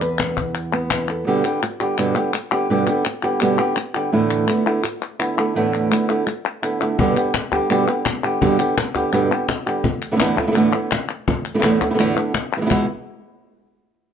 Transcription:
Already playing: E2
0.01 B4, clap
0.19 cajon slap, clap
0.37 cajon bass
0.55 clap
0.73 B3, cajon slap
0.91 cajon slap, clap
1.09 A4, cajon slap
1.27 G2 B2 D3 G3 B3 G4
1.45 D3 G3 B3 G4, clap
1.63 muted nylon-string guitar stroke, clap
1.80 D3 G3 B3 G4
1.98 G2 B2 D3 G3 B3 G4, clap
2.16 D3 G3 B3 G4
2.34 muted nylon-string guitar stroke, clap
2.52 D3 G3 B3 G4
2.70 G2 B2 D3 G3 B3 G4
2.87 D3 G3 B3 G4, clap
3.05 muted nylon-string guitar stroke, clap
3.23 D3 G3 B3 G4
3.40 G2 B2 D3 G3 B3 G4, clap
3.59 D3 G3 B3 G4
3.76 muted nylon-string guitar stroke, clap
3.94 D3 G3 B3 G4
4.12 E2 A2 D3 A3 B3 E4
4.30 clap
4.48 D3 A3 B3 E4, clap
4.66 D3 A3 B3 E4
4.84 muted nylon-string guitar stroke, clap
5.19 D3 A3 B3 E4, clap
5.37 D3 A3 B3 E4
5.55 E2 A2 D3 A3 B3 E4
5.74 clap
5.91 D3 A3 B3 E4, clap
6.09 D3 A3 B3 E4
6.27 muted nylon-string guitar stroke, clap
6.62 D3 A3 B3 E4, clap
6.80 D3 A3 B3 E4
6.98 G2 B2 D3 G3 B3 G4, cajon bass
7.16 D3 G3 B3 G4, clap
7.34 muted nylon-string guitar stroke, cajon slap, clap
7.52 D3 G3 B3 G4, cajon bass, cajon slap
7.70 G2 B2 D3 G3 B3 G4, clap
7.88 D3 G3 B3 G4
8.05 muted nylon-string guitar stroke, cajon slap, clap
8.24 D3 G3 B3 G4
8.41 G2 B2 D3 G3 B3 G4, cajon bass
8.59 D3 G3 B3 G4, clap
8.78 muted nylon-string guitar stroke, cajon slap, clap
8.95 D3 G3 B3 G4, cajon bass, cajon slap
9.13 G2 B2 D3 G3 B3 G4, clap
9.30 D3 G3 B3 G4, cajon slap
9.49 muted nylon-string guitar stroke, cajon slap, clap
9.66 D3 G3 B3 G4, cajon slap
9.84 muted nylon-string guitar stroke, cajon bass
10.02 clap
10.11 A2 D3 A3 B3 E4
10.16 A2 D3 A3 B3 E4
10.20 E2 A2 D3 A3 B3 E4, cajon slap, clap
10.38 D3 A3 B3 E4, cajon bass, cajon slap
10.42 A2 A3 B3 E4
10.47 A2 D3 A3 B3 E4
10.51 A2 D3 A3 B3 E4, clap
10.56 E2 A2 D3 A3 B3 E4
10.74 D3 A3 B3 E4, cajon slap
10.91 muted nylon-string guitar stroke, cajon slap, clap
11.28 muted nylon-string guitar stroke, cajon bass
11.45 clap
11.54 A2 D3 A3 B3 E4
11.59 A2 D3 A3 B3 E4, clap
11.63 E2 A2 D3 A3 B3 E4, cajon slap
11.81 D3 A3 B3 E4, cajon bass, cajon slap
11.90 A2 D3 A3 B3 E4
11.94 A2 D3 A3 B3 E4
11.99 E2 A2 D3 A3 B3 E4, clap
12.16 D3 A3 B3 E4
12.34 muted nylon-string guitar stroke, cajon slap, clap
12.57 B2 E3 G#3 B3 E4
12.61 B2 E3 G#3 B3 E4
12.66 B2 E3 G#3 B3 E4
12.70 E2 B2 E3 G#3 B3 E4, cajon bass, clap

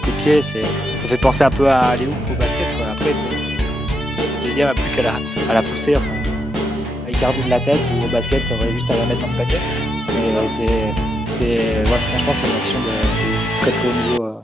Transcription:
0.03 G1 G2 D3 G3 G4, kick, closed hi-hat
0.33 G2 D3 D5
0.62 G1 G2 D3, snare, closed hi-hat
0.91 G1 G2 D3
1.22 G1 G2 D3, kick, closed hi-hat
1.52 G1 G2 D3, kick
1.81 G1 G2 D3, snare, closed hi-hat
2.11 G2 D3, high tom
2.27 floor tom
2.41 D2 D3 A3 D4 A4, kick, closed hi-hat
2.70 D3 A3 A4
3.00 D2 D3 A3, snare, closed hi-hat
3.30 D2 D3 A3 B4
3.59 D2 D3 A3 C#5, kick, closed hi-hat
3.88 D2 D3 A3 A4, kick
4.18 D2 D3 A3, snare, closed hi-hat
4.45 D3 A3 B4
4.77 D2 D3 A3 D4 C#5, kick, closed hi-hat
5.07 D3 A3
5.36 D2 D3 A3, snare, closed hi-hat
5.66 D2 D3 A3
5.95 D2 D3 A3, kick, closed hi-hat
6.09 B4
6.24 D2 D3 A3, kick
6.54 D2 D3 A3, snare, closed hi-hat
6.86 D3 A3
7.14 E1 E2 B2 E3 G#4, kick, closed hi-hat
7.43 E2 B2 G#4
7.72 E1 E2 B2, snare, closed hi-hat
7.90 F#4
8.02 E1 E2 B2 B4
8.32 E1 E2 B2 B4, kick, closed hi-hat
8.61 E1 E2 B2, kick
8.90 C#2 E2 B2, snare, closed hi-hat
9.20 E2 B2 A4
9.50 D2 D3 A3 C4, kick, closed hi-hat
9.80 D3 A3
10.08 D2 D3 A3, snare, closed hi-hat
10.38 D2 D3 A3
10.68 D2 D3 A3, kick, closed hi-hat
10.97 D2 D3 A3, kick
11.26 A1 D3 A3, snare
11.42 kick
11.57 D3 A3, snare
11.72 floor tom
11.85 G1 G2 D3 G3 B3 D4 G4 B4, kick, crash
12.14 E2 G3 B3 D4 G4
12.44 G2 D3 G3 B3 D4 G4 D5, snare, closed hi-hat
12.59 G3 B3 D4 G4
12.74 B1, muted overdriven electric guitar stroke
12.88 G3 B3 D4 G4
13.02 A1 A2 E3 A3 C#4 A4 E5, kick, closed hi-hat
13.17 A3 C#4 A4
13.31 A1 E3 A3 C#4 A4
13.45 A3 C#4 A4
13.61 A1 A2 E3 A3 C#4 A4 E5, snare, closed hi-hat
13.75 A3 C#4 A4
13.91 E2 E3 A3 C#4 A4
14.07 D5, snare

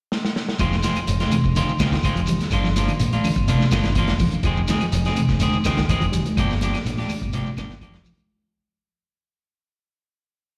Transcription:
0.12 snare
0.25 snare
0.36 snare
0.49 snare
0.59 F1 D#3 F3 G#3 C4 F4, kick, closed hi-hat, high conga, claves, shekere
0.72 snare, shekere
0.83 D#3 F3 G#3 C4 F4, snare, closed hi-hat, high conga, shekere
0.96 muted clean electric guitar stroke, muted fingered electric bass stroke, closed hi-hat, claves, shekere
1.07 F1, closed hi-hat, high conga, shekere
1.20 G#3 C4 F4, snare, closed hi-hat, high conga, shekere
1.31 C3, muted fingered electric bass stroke, closed hi-hat, low conga, claves, shekere
1.44 F1, kick, shekere
1.56 D3 D#3 G#3 C4 F4, closed hi-hat, high conga, shekere
1.69 D#3, shekere
1.79 D2 D#3 G#3 C4 F4, kick, snare, closed hi-hat, high conga, claves, shekere
1.92 D#3, kick, snare, closed hi-hat, shekere
2.03 D#3 G#3 C4 F4, kick, closed hi-hat, high conga, claves, shekere
2.15 F1 F3, closed hi-hat, shekere
2.27 G3, closed hi-hat, low conga, shekere
2.39 snare, closed hi-hat, shekere
2.50 G1 F3 A#3 D4 F4, kick, closed hi-hat, high conga, claves, shekere
2.64 F3, snare, shekere
2.76 F3 A#3 D4 F4, closed hi-hat, high conga, shekere
2.88 D#3, closed hi-hat, claves, shekere
3.00 A#1, closed hi-hat, high conga, shekere
3.13 A#3 D4 F4, closed hi-hat, high conga, shekere
3.24 D3, open hi-hat, low conga, claves, shekere
3.36 G1, kick, closed hi-hat, shekere
3.48 C3 F3 A#3 D4 F4, closed hi-hat, high conga, shekere
3.61 snare, shekere
3.71 G1 D3 F3 A#3 D4 F4, kick, snare, closed hi-hat, high conga, claves, shekere
3.83 D#3, kick, snare, closed hi-hat, shekere
3.95 F3 A#3 D4 F4, muted clean electric guitar stroke, kick, closed hi-hat, high conga, low conga, claves, shekere
4.07 F1, snare, closed hi-hat, shekere
4.19 F3, kick, open hi-hat, low conga, shekere
4.31 D3, closed hi-hat, shekere
4.43 F1 D#3 F3 G#3 C4 G#4, kick, closed hi-hat, claves, shekere
4.56 shekere
4.68 D#3 G#3 C4 G#4, snare, closed hi-hat, high conga, shekere
4.81 F3, muted fingered electric bass stroke, closed hi-hat, claves, shekere
4.92 F1, closed hi-hat, high conga, shekere
5.05 G#3 C4 G#4, snare, closed hi-hat, high conga, shekere
5.16 C3, muted fingered electric bass stroke, closed hi-hat, low conga, claves, shekere
5.29 F1, kick, snare, shekere
5.40 D3 D#3 C4 G#4, muted clean electric guitar stroke, closed hi-hat, high conga, shekere
5.53 D#3, shekere
5.64 D2 D#3 G#3 C4 G#4, kick, snare, closed hi-hat, high conga, low conga, claves, shekere
5.77 D#3, kick, snare, closed hi-hat, shekere
5.89 D#3 G#3 C4 G#4, kick, closed hi-hat, high conga, low conga, claves, shekere
6.00 F1 F3, closed hi-hat, shekere
6.12 G3, closed hi-hat, low conga, shekere
6.25 closed hi-hat, high conga, shekere
6.37 G1 F3 A#3 D4 G4, kick, closed hi-hat, high conga, claves, shekere
6.49 F3, snare, shekere
6.61 F3 A#3 D4 G4, closed hi-hat, high conga, shekere
6.74 snare, closed hi-hat, claves, shekere
6.85 A#1, snare, closed hi-hat, high conga, shekere
6.97 A#3 D4 G4, snare, closed hi-hat, high conga, shekere
7.09 muted clean electric guitar stroke, open hi-hat, low conga, claves, shekere
7.22 G1, kick, closed hi-hat, shekere
7.33 C3 F3 A#3 D4 G4, closed hi-hat, high conga, shekere
7.46 shekere
7.57 G1 D3 F3 A#3 D4 G4, kick, snare, closed hi-hat, high conga, low conga, claves, shekere
7.69 D#3, kick, snare, closed hi-hat, shekere
7.81 F3 A#3 D4 G4, kick, closed hi-hat, high conga, low conga, claves, shekere
7.93 F1, snare, closed hi-hat, shekere
8.04 F3, kick, open hi-hat, low conga, shekere
8.18 muted clean electric guitar stroke, closed hi-hat, high conga, shekere

